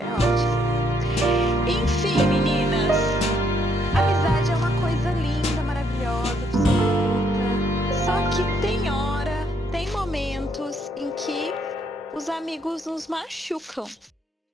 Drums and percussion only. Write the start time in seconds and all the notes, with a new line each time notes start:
0.19 brush sweep, snare
1.17 brush sweep, snare, hi-hat pedal
2.17 brush sweep, snare
3.21 brush sweep, snare, hi-hat pedal
4.29 brush sweep
5.43 brush sweep, snare, hi-hat pedal
6.24 snare
6.65 kick, crash
7.51 cymbal swell